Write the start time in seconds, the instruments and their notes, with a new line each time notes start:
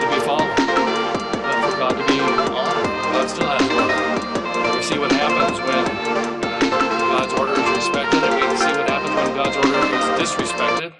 Already playing: sub bass G1, ambient pad G3 F4 A4 A#4
0.01 synth arpeggio sound A#4, closed hi-hat
0.12 supersaw synth A#3 F4 G4 A4 D5, synth arpeggio sound A4, synth pluck D5
0.20 synth arpeggio sound A#4, closed hi-hat
0.30 synth arpeggio sound F4
0.39 supersaw synth A#3 F4 G4 A4 F5, synth arpeggio sound A#4, clean electric guitar A#4, synth pluck F5, kick, closed hi-hat
0.49 synth arpeggio sound A#4
0.58 synth arpeggio sound F4, snare, closed hi-hat
0.68 supersaw synth A#3 F4 G4 A4 C5, clean electric guitar A#4, synth pluck C5, synth arpeggio sound F5
0.77 synth arpeggio sound A#4, snare, closed hi-hat, high woodblock
0.87 supersaw synth A#3 F4 G4 A4 F5, synth arpeggio sound A4, clean electric guitar D5, synth pluck F5
0.96 synth arpeggio sound A#4, closed hi-hat
1.06 synth arpeggio sound F4
1.15 supersaw synth A#3 F4 G4 A4 F5, synth arpeggio sound A#4, clean electric guitar D5, synth pluck F5, kick, closed hi-hat
1.20 closed hi-hat
1.25 synth arpeggio sound A#4
1.33 supersaw synth A#3 F4 G4 A4 D5, synth arpeggio sound F4, synth pluck D5, kick, closed hi-hat
1.44 clean electric guitar A#4, synth arpeggio sound F5
1.52 synth arpeggio sound A#4, closed hi-hat
1.63 supersaw synth A#3 F4 G4 A4 D5, synth arpeggio sound A4, synth pluck D5, clean electric guitar D5
1.71 synth arpeggio sound A#4, closed hi-hat
1.81 synth arpeggio sound F4
1.90 supersaw synth A#3 F4 G4 A4 F5, synth arpeggio sound A#4, synth pluck F5, kick, closed hi-hat
2.00 synth arpeggio sound A#4, clean electric guitar C5
2.09 synth arpeggio sound F4, snare, closed hi-hat
2.19 supersaw synth A#3 F4 G4 A4 C5, synth pluck C5, synth arpeggio sound F5
2.28 synth arpeggio sound F4, clean electric guitar D5, closed hi-hat
2.38 supersaw synth A#3 F4 G4 A4 F5, synth arpeggio sound G4, synth pluck F5, high woodblock
2.47 synth arpeggio sound A#4, kick, closed hi-hat
2.57 synth arpeggio sound F4, clean electric guitar D5
2.65 supersaw synth A#3 F4 G4 A4 F5, synth arpeggio sound F5, synth pluck F5, closed hi-hat
2.71 closed hi-hat
2.76 synth arpeggio sound A4
2.84 sub bass C2, ambient pad C3 A#3 D#4, supersaw synth A#3 D#4 G4 C5 D#5, clean electric guitar C5, synth pluck D#5, kick, closed hi-hat
2.95 synth arpeggio sound A#5
3.03 synth arpeggio sound D#5, closed hi-hat
3.13 supersaw synth A#3 D#4 G4 C5 D#5, synth arpeggio sound C5, synth pluck D#5
3.22 synth arpeggio sound G4, closed hi-hat
3.33 synth arpeggio sound G4
3.41 supersaw synth A#3 D#4 G4 C5 F5, clean electric guitar C5, synth arpeggio sound D#5, synth pluck F5, kick, closed hi-hat
3.51 synth arpeggio sound D#5
3.60 synth arpeggio sound G4, snare, closed hi-hat
3.70 supersaw synth A#3 D#4 G4 C5 D5, clean electric guitar C5, synth pluck D5, synth arpeggio sound A#5
3.79 synth arpeggio sound D#5, snare, closed hi-hat, high woodblock
3.89 supersaw synth A#3 D#4 G4 C5 F5, synth arpeggio sound C5, clean electric guitar D#5, synth pluck F5
3.98 synth arpeggio sound G4, closed hi-hat
4.08 synth arpeggio sound G4
4.16 supersaw synth A#3 D#4 G4 C5 F5, clean electric guitar D5, synth arpeggio sound D#5, synth pluck F5, kick, closed hi-hat
4.22 closed hi-hat
4.27 synth arpeggio sound D#5
4.35 sub bass A#1, ambient pad A3 D4, supersaw synth A#3 F4 A4 C5 D5, synth arpeggio sound F4, synth pluck D5, kick, closed hi-hat
4.45 clean electric guitar C5, synth arpeggio sound F5
4.54 synth arpeggio sound C5, closed hi-hat
4.64 supersaw synth A#3 F4 A4 C5 D5, synth arpeggio sound A#4, synth pluck D5, clean electric guitar D5
4.73 synth arpeggio sound F4, closed hi-hat
4.83 synth arpeggio sound F4
4.92 supersaw synth A#3 F4 A4 C5 F5, synth arpeggio sound C5, synth pluck F5, kick, closed hi-hat
5.02 synth arpeggio sound C5, clean electric guitar D5
5.11 synth arpeggio sound F4, snare, closed hi-hat
5.21 supersaw synth A#3 F4 A4 C5 D5, synth pluck D5, synth arpeggio sound F5
5.30 synth arpeggio sound C5, clean electric guitar C5, closed hi-hat
5.40 supersaw synth A#3 F4 A4 C5 F5, synth arpeggio sound A#4, synth pluck F5, high woodblock
5.48 synth arpeggio sound F4, kick, closed hi-hat
5.59 synth arpeggio sound F4, clean electric guitar D5
5.67 supersaw synth A#3 F4 A4 C5 F5, synth arpeggio sound C5, synth pluck F5, closed hi-hat
5.72 closed hi-hat
5.78 synth arpeggio sound C5
5.86 sub bass G1, ambient pad G3 F4 A4 A#4, supersaw synth A#3 F4 G4 A4 D5, synth arpeggio sound F4, clean electric guitar A4, synth pluck D5, kick, closed hi-hat
5.96 synth arpeggio sound F5
6.05 synth arpeggio sound A#4, closed hi-hat
6.15 supersaw synth A#3 F4 G4 A4 D5, synth arpeggio sound A4, synth pluck D5
6.24 synth arpeggio sound F4, closed hi-hat
6.34 synth arpeggio sound F4
6.43 supersaw synth A#3 F4 G4 A4 F5, clean electric guitar A4, synth arpeggio sound A#4, synth pluck F5, kick, closed hi-hat
6.53 synth arpeggio sound A#4
6.62 synth arpeggio sound F4, snare, closed hi-hat
6.72 supersaw synth A#3 F4 G4 A4 C5, clean electric guitar A4, synth pluck C5, synth arpeggio sound F5
6.81 synth arpeggio sound A#4, snare, closed hi-hat, high woodblock
6.91 supersaw synth A#3 F4 G4 A4 F5, synth arpeggio sound A4, clean electric guitar C5, synth pluck F5
6.99 synth arpeggio sound F4, closed hi-hat
7.10 synth arpeggio sound F4
7.18 supersaw synth A#3 F4 G4 A4 F5, synth arpeggio sound A#4, clean electric guitar C5, synth pluck F5, kick, closed hi-hat
7.23 closed hi-hat
7.28 synth arpeggio sound A#4
7.37 supersaw synth A#3 F4 G4 A4 D5, synth arpeggio sound F4, synth pluck D5, kick, closed hi-hat
7.47 clean electric guitar A4, synth arpeggio sound F5
7.56 synth arpeggio sound A#4, snare, closed hi-hat
7.66 supersaw synth A#3 F4 G4 A4 D5, synth arpeggio sound A4, clean electric guitar C5, synth pluck D5
7.75 synth arpeggio sound F4, closed hi-hat
7.85 synth arpeggio sound F4
7.94 supersaw synth A#3 F4 G4 A4 F5, synth arpeggio sound A#4, synth pluck F5, kick, closed hi-hat
8.04 clean electric guitar A#4, synth arpeggio sound A#4
8.13 synth arpeggio sound F4, snare, closed hi-hat
8.23 supersaw synth A#3 F4 G4 A4 C5, synth pluck C5, synth arpeggio sound F5
8.31 supersaw synth A#3 F4 G4 A4 F5, clean electric guitar G4, synth arpeggio sound A#4, synth pluck F5, closed hi-hat
8.42 supersaw synth A#3 F4 G4 A4 C5, synth arpeggio sound A4, synth pluck C5, high woodblock
8.50 synth arpeggio sound F4, closed hi-hat
8.61 supersaw synth A#3 F4 G4 A4 G5, clean electric guitar F4, synth arpeggio sound F4, synth pluck G5, high woodblock
8.69 synth arpeggio sound A#4, closed hi-hat
8.74 closed hi-hat
8.79 synth arpeggio sound A#4
8.88 sub bass C2, ambient pad C3 A#3 D#4, supersaw synth A#3 D#4 G4 C5 D#5, synth arpeggio sound G4, clean electric guitar C5, synth pluck D#5, kick, closed hi-hat
8.98 synth arpeggio sound A#5
9.07 synth arpeggio sound D#5, closed hi-hat
9.17 supersaw synth A#3 D#4 G4 C5 D#5, synth arpeggio sound C5, synth pluck D#5
9.26 synth arpeggio sound G4, closed hi-hat
9.36 synth arpeggio sound G4
9.45 supersaw synth A#3 D#4 G4 C5 F5, synth arpeggio sound C5, clean electric guitar C5, synth pluck F5, kick, closed hi-hat
9.55 synth arpeggio sound D#5
9.64 synth arpeggio sound G4, snare, closed hi-hat
9.74 supersaw synth A#3 D#4 G4 C5 D5, clean electric guitar C5, synth pluck D5, synth arpeggio sound A#5
9.82 synth arpeggio sound D#5, snare, closed hi-hat, high woodblock
9.93 supersaw synth A#3 D#4 G4 C5 F5, synth arpeggio sound C5, clean electric guitar D#5, synth pluck F5
10.01 synth arpeggio sound G4, closed hi-hat
10.12 synth arpeggio sound G4
10.20 supersaw synth A#3 D#4 G4 C5 F5, synth arpeggio sound C5, clean electric guitar D5, synth pluck F5, kick, closed hi-hat
10.25 closed hi-hat
10.30 synth arpeggio sound D#5
10.39 sub bass A#1, supersaw synth A#3 F4 A4 C5 D5, synth arpeggio sound F4, synth pluck D5, kick, closed hi-hat
10.49 clean electric guitar C5, synth arpeggio sound F5
10.58 synth arpeggio sound C5, closed hi-hat
10.68 supersaw synth A#3 F4 A4 C5 D5, synth arpeggio sound A#4, synth pluck D5, clean electric guitar D5
10.77 synth arpeggio sound F4, closed hi-hat